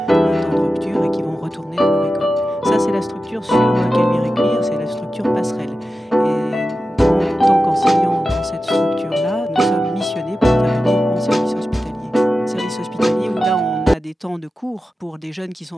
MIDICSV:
0, 0, Header, 1, 4, 480
1, 0, Start_track
1, 0, Key_signature, 1, "minor"
1, 0, Tempo, 860832
1, 52, Time_signature, 4, 2, 24, 8
1, 7771, End_track
2, 0, Start_track
2, 0, Title_t, "Clean electric guitar"
2, 0, Program_c, 0, 27
2, 55, Note_on_c, 0, 76, 80
2, 987, Note_off_c, 0, 76, 0
2, 991, Note_on_c, 0, 74, 85
2, 1226, Note_off_c, 0, 74, 0
2, 1233, Note_on_c, 0, 74, 70
2, 1462, Note_off_c, 0, 74, 0
2, 1466, Note_on_c, 0, 71, 70
2, 1940, Note_off_c, 0, 71, 0
2, 1947, Note_on_c, 0, 71, 78
2, 2177, Note_off_c, 0, 71, 0
2, 2184, Note_on_c, 0, 72, 68
2, 2434, Note_off_c, 0, 72, 0
2, 2437, Note_on_c, 0, 74, 74
2, 3640, Note_on_c, 0, 76, 74
2, 3685, Note_off_c, 0, 74, 0
2, 4129, Note_on_c, 0, 79, 80
2, 4146, Note_off_c, 0, 76, 0
2, 4357, Note_off_c, 0, 79, 0
2, 4363, Note_on_c, 0, 79, 78
2, 4602, Note_off_c, 0, 79, 0
2, 4605, Note_on_c, 0, 76, 74
2, 4835, Note_off_c, 0, 76, 0
2, 4842, Note_on_c, 0, 76, 86
2, 5085, Note_on_c, 0, 74, 71
2, 5099, Note_off_c, 0, 76, 0
2, 5316, Note_off_c, 0, 74, 0
2, 5329, Note_on_c, 0, 78, 79
2, 5579, Note_off_c, 0, 78, 0
2, 5581, Note_on_c, 0, 76, 76
2, 5804, Note_off_c, 0, 76, 0
2, 5811, Note_on_c, 0, 76, 86
2, 6038, Note_off_c, 0, 76, 0
2, 6057, Note_on_c, 0, 74, 73
2, 6992, Note_off_c, 0, 74, 0
2, 7016, Note_on_c, 0, 71, 72
2, 7433, Note_off_c, 0, 71, 0
2, 7454, Note_on_c, 0, 76, 61
2, 7477, Note_off_c, 0, 76, 0
2, 7479, Note_on_c, 0, 78, 76
2, 7771, Note_off_c, 0, 78, 0
2, 7771, End_track
3, 0, Start_track
3, 0, Title_t, "Felt piano"
3, 0, Program_c, 1, 0
3, 0, Control_c, 1, 64, 127
3, 0, Note_on_c, 1, 57, 59
3, 0, Note_on_c, 1, 62, 54
3, 0, Note_on_c, 1, 66, 52
3, 0, Note_on_c, 1, 71, 66
3, 45, Note_off_c, 1, 62, 0
3, 45, Note_on_c, 1, 62, 74
3, 47, Note_on_c, 1, 55, 80
3, 48, Note_on_c, 1, 52, 54
3, 50, Note_on_c, 1, 40, 54
3, 50, Note_on_c, 1, 64, 72
3, 52, Note_off_c, 1, 71, 0
3, 52, Note_on_c, 1, 71, 87
3, 59, Control_c, 1, 64, 0
3, 62, Note_off_c, 1, 57, 0
3, 63, Note_off_c, 1, 66, 0
3, 168, Control_c, 1, 64, 127
3, 196, Note_off_c, 1, 62, 0
3, 197, Note_off_c, 1, 55, 0
3, 199, Note_off_c, 1, 64, 0
3, 199, Note_off_c, 1, 71, 0
3, 283, Note_on_c, 1, 55, 55
3, 286, Note_on_c, 1, 62, 54
3, 288, Note_on_c, 1, 64, 50
3, 295, Note_on_c, 1, 71, 62
3, 435, Note_off_c, 1, 55, 0
3, 436, Note_off_c, 1, 62, 0
3, 437, Note_off_c, 1, 64, 0
3, 440, Note_off_c, 1, 71, 0
3, 524, Note_on_c, 1, 55, 60
3, 527, Note_on_c, 1, 62, 54
3, 529, Note_on_c, 1, 64, 51
3, 535, Note_on_c, 1, 71, 60
3, 821, Note_off_c, 1, 55, 0
3, 823, Note_off_c, 1, 62, 0
3, 824, Note_off_c, 1, 64, 0
3, 826, Note_off_c, 1, 71, 0
3, 1002, Note_on_c, 1, 55, 62
3, 1003, Note_on_c, 1, 62, 56
3, 1008, Note_on_c, 1, 71, 68
3, 1010, Note_on_c, 1, 64, 54
3, 1298, Note_off_c, 1, 55, 0
3, 1299, Note_off_c, 1, 62, 0
3, 1301, Note_off_c, 1, 71, 0
3, 1302, Note_off_c, 1, 64, 0
3, 1478, Note_on_c, 1, 55, 65
3, 1484, Note_on_c, 1, 62, 54
3, 1484, Note_on_c, 1, 64, 56
3, 1485, Note_on_c, 1, 71, 66
3, 1776, Note_off_c, 1, 55, 0
3, 1780, Note_off_c, 1, 62, 0
3, 1780, Note_off_c, 1, 64, 0
3, 1780, Note_off_c, 1, 71, 0
3, 1939, Note_off_c, 1, 52, 0
3, 1940, Note_off_c, 1, 40, 0
3, 1957, Note_on_c, 1, 57, 77
3, 1963, Note_on_c, 1, 62, 68
3, 1964, Note_on_c, 1, 47, 53
3, 1965, Note_on_c, 1, 35, 54
3, 1965, Note_on_c, 1, 66, 68
3, 1967, Note_on_c, 1, 71, 89
3, 1971, Control_c, 1, 64, 0
3, 2080, Control_c, 1, 64, 127
3, 2107, Note_off_c, 1, 57, 0
3, 2111, Note_off_c, 1, 62, 0
3, 2112, Note_off_c, 1, 66, 0
3, 2112, Note_off_c, 1, 71, 0
3, 2199, Note_on_c, 1, 57, 54
3, 2204, Note_on_c, 1, 62, 47
3, 2207, Note_on_c, 1, 66, 48
3, 2208, Note_on_c, 1, 71, 60
3, 2349, Note_off_c, 1, 57, 0
3, 2351, Note_off_c, 1, 62, 0
3, 2352, Note_off_c, 1, 66, 0
3, 2353, Note_off_c, 1, 71, 0
3, 2441, Note_on_c, 1, 57, 57
3, 2445, Note_on_c, 1, 66, 49
3, 2446, Note_on_c, 1, 62, 50
3, 2446, Note_on_c, 1, 71, 60
3, 2739, Note_off_c, 1, 57, 0
3, 2740, Note_off_c, 1, 66, 0
3, 2741, Note_off_c, 1, 62, 0
3, 2741, Note_off_c, 1, 71, 0
3, 2922, Note_on_c, 1, 62, 52
3, 2923, Note_on_c, 1, 57, 54
3, 2926, Note_on_c, 1, 66, 50
3, 2928, Note_on_c, 1, 71, 63
3, 3221, Note_off_c, 1, 57, 0
3, 3221, Note_off_c, 1, 62, 0
3, 3223, Note_off_c, 1, 66, 0
3, 3224, Note_off_c, 1, 71, 0
3, 3408, Note_on_c, 1, 57, 66
3, 3410, Note_on_c, 1, 62, 59
3, 3412, Note_on_c, 1, 66, 62
3, 3416, Note_on_c, 1, 71, 76
3, 3707, Note_off_c, 1, 57, 0
3, 3708, Note_off_c, 1, 62, 0
3, 3709, Note_off_c, 1, 66, 0
3, 3711, Note_off_c, 1, 71, 0
3, 3872, Note_off_c, 1, 47, 0
3, 3873, Note_off_c, 1, 35, 0
3, 3895, Note_on_c, 1, 55, 73
3, 3898, Note_on_c, 1, 52, 50
3, 3899, Note_on_c, 1, 62, 67
3, 3901, Control_c, 1, 64, 0
3, 3901, Note_on_c, 1, 40, 50
3, 3902, Note_on_c, 1, 64, 66
3, 3904, Note_on_c, 1, 71, 83
3, 4002, Control_c, 1, 64, 127
3, 4044, Note_off_c, 1, 55, 0
3, 4046, Note_off_c, 1, 62, 0
3, 4048, Note_off_c, 1, 64, 0
3, 4049, Note_off_c, 1, 71, 0
3, 4130, Note_on_c, 1, 55, 56
3, 4131, Note_on_c, 1, 62, 45
3, 4138, Note_on_c, 1, 64, 48
3, 4141, Note_on_c, 1, 71, 57
3, 4283, Note_off_c, 1, 55, 0
3, 4283, Note_off_c, 1, 62, 0
3, 4287, Note_off_c, 1, 64, 0
3, 4288, Note_off_c, 1, 71, 0
3, 4370, Note_on_c, 1, 55, 54
3, 4372, Note_on_c, 1, 62, 50
3, 4375, Note_on_c, 1, 64, 51
3, 4376, Note_on_c, 1, 71, 62
3, 4671, Note_off_c, 1, 55, 0
3, 4672, Note_off_c, 1, 62, 0
3, 4674, Note_off_c, 1, 64, 0
3, 4674, Note_off_c, 1, 71, 0
3, 4852, Note_on_c, 1, 55, 56
3, 4855, Note_on_c, 1, 62, 51
3, 4856, Note_on_c, 1, 64, 49
3, 4860, Note_on_c, 1, 71, 64
3, 5152, Note_off_c, 1, 55, 0
3, 5153, Note_off_c, 1, 62, 0
3, 5154, Note_off_c, 1, 64, 0
3, 5156, Note_off_c, 1, 71, 0
3, 5339, Note_on_c, 1, 55, 62
3, 5342, Note_on_c, 1, 62, 54
3, 5344, Note_on_c, 1, 64, 55
3, 5344, Note_on_c, 1, 71, 65
3, 5635, Note_off_c, 1, 55, 0
3, 5637, Note_off_c, 1, 62, 0
3, 5638, Note_off_c, 1, 64, 0
3, 5638, Note_off_c, 1, 71, 0
3, 5801, Note_off_c, 1, 52, 0
3, 5802, Note_off_c, 1, 40, 0
3, 5807, Note_on_c, 1, 57, 77
3, 5809, Note_on_c, 1, 47, 51
3, 5810, Note_on_c, 1, 35, 54
3, 5810, Note_on_c, 1, 62, 75
3, 5812, Note_on_c, 1, 66, 68
3, 5816, Note_on_c, 1, 71, 85
3, 5828, Control_c, 1, 64, 0
3, 5934, Control_c, 1, 64, 127
3, 5961, Note_off_c, 1, 57, 0
3, 5963, Note_off_c, 1, 62, 0
3, 5964, Note_off_c, 1, 66, 0
3, 5966, Note_off_c, 1, 71, 0
3, 6045, Note_on_c, 1, 57, 54
3, 6047, Note_on_c, 1, 62, 47
3, 6049, Note_on_c, 1, 71, 60
3, 6050, Note_on_c, 1, 66, 51
3, 6200, Note_off_c, 1, 57, 0
3, 6201, Note_off_c, 1, 62, 0
3, 6202, Note_off_c, 1, 66, 0
3, 6202, Note_off_c, 1, 71, 0
3, 6288, Note_on_c, 1, 57, 55
3, 6291, Note_on_c, 1, 62, 51
3, 6294, Note_on_c, 1, 71, 64
3, 6295, Note_on_c, 1, 66, 52
3, 6587, Note_off_c, 1, 57, 0
3, 6589, Note_off_c, 1, 62, 0
3, 6590, Note_off_c, 1, 71, 0
3, 6591, Note_off_c, 1, 66, 0
3, 6766, Note_on_c, 1, 57, 66
3, 6770, Note_on_c, 1, 62, 65
3, 6772, Note_on_c, 1, 66, 68
3, 6775, Note_on_c, 1, 71, 76
3, 7066, Note_off_c, 1, 57, 0
3, 7068, Note_off_c, 1, 62, 0
3, 7069, Note_off_c, 1, 66, 0
3, 7071, Note_off_c, 1, 71, 0
3, 7241, Note_on_c, 1, 57, 61
3, 7246, Note_on_c, 1, 62, 53
3, 7247, Note_on_c, 1, 66, 55
3, 7252, Note_on_c, 1, 71, 70
3, 7542, Note_off_c, 1, 57, 0
3, 7544, Note_off_c, 1, 62, 0
3, 7545, Note_off_c, 1, 66, 0
3, 7548, Note_off_c, 1, 71, 0
3, 7705, Note_off_c, 1, 47, 0
3, 7706, Note_off_c, 1, 35, 0
3, 7729, Note_on_c, 1, 62, 71
3, 7730, Note_on_c, 1, 55, 78
3, 7731, Note_on_c, 1, 40, 54
3, 7731, Note_on_c, 1, 52, 54
3, 7732, Note_on_c, 1, 64, 69
3, 7735, Note_on_c, 1, 71, 89
3, 7741, Control_c, 1, 64, 0
3, 7771, Note_off_c, 1, 40, 0
3, 7771, Note_off_c, 1, 52, 0
3, 7771, Note_off_c, 1, 55, 0
3, 7771, Note_off_c, 1, 62, 0
3, 7771, Note_off_c, 1, 64, 0
3, 7771, Note_off_c, 1, 71, 0
3, 7771, End_track
4, 0, Start_track
4, 0, Title_t, "Drums"
4, 3893, Note_on_c, 9, 42, 53
4, 3895, Note_on_c, 9, 36, 72
4, 3949, Note_off_c, 9, 42, 0
4, 3951, Note_off_c, 9, 36, 0
4, 4142, Note_on_c, 9, 42, 42
4, 4198, Note_off_c, 9, 42, 0
4, 4381, Note_on_c, 9, 42, 57
4, 4388, Note_on_c, 9, 37, 73
4, 4437, Note_off_c, 9, 42, 0
4, 4444, Note_off_c, 9, 37, 0
4, 4623, Note_on_c, 9, 36, 56
4, 4627, Note_on_c, 9, 42, 41
4, 4679, Note_off_c, 9, 36, 0
4, 4683, Note_off_c, 9, 42, 0
4, 4866, Note_on_c, 9, 42, 55
4, 4922, Note_off_c, 9, 42, 0
4, 5108, Note_on_c, 9, 42, 44
4, 5164, Note_off_c, 9, 42, 0
4, 5345, Note_on_c, 9, 42, 53
4, 5352, Note_on_c, 9, 37, 77
4, 5401, Note_off_c, 9, 42, 0
4, 5408, Note_off_c, 9, 37, 0
4, 5585, Note_on_c, 9, 42, 38
4, 5640, Note_off_c, 9, 42, 0
4, 5823, Note_on_c, 9, 36, 72
4, 5826, Note_on_c, 9, 42, 55
4, 5879, Note_off_c, 9, 36, 0
4, 5881, Note_off_c, 9, 42, 0
4, 6064, Note_on_c, 9, 42, 40
4, 6119, Note_off_c, 9, 42, 0
4, 6304, Note_on_c, 9, 42, 56
4, 6311, Note_on_c, 9, 37, 78
4, 6360, Note_off_c, 9, 42, 0
4, 6366, Note_off_c, 9, 37, 0
4, 6540, Note_on_c, 9, 36, 58
4, 6544, Note_on_c, 9, 42, 44
4, 6596, Note_off_c, 9, 36, 0
4, 6600, Note_off_c, 9, 42, 0
4, 6780, Note_on_c, 9, 42, 61
4, 6835, Note_off_c, 9, 42, 0
4, 7018, Note_on_c, 9, 42, 48
4, 7074, Note_off_c, 9, 42, 0
4, 7256, Note_on_c, 9, 42, 63
4, 7263, Note_on_c, 9, 37, 80
4, 7312, Note_off_c, 9, 42, 0
4, 7319, Note_off_c, 9, 37, 0
4, 7495, Note_on_c, 9, 42, 44
4, 7551, Note_off_c, 9, 42, 0
4, 7730, Note_on_c, 9, 42, 57
4, 7734, Note_on_c, 9, 36, 75
4, 7771, Note_off_c, 9, 36, 0
4, 7771, Note_off_c, 9, 42, 0
4, 7771, End_track
0, 0, End_of_file